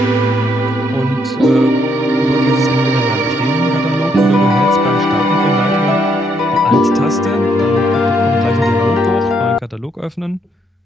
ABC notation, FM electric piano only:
X:1
M:4/4
L:1/8
Q:1/4=175
K:Gmix
V:1 name="FM electric piano"
[B,CEGA]8 | [CD_EG_B]8- | [CD_EG_B]8 | [G,DEB^f]8- |
[G,DEB^f]6- [G,DEBf] [_B,D=FG]- | [_B,DFG]8- | [_B,DFG]6- [B,DFG] z |]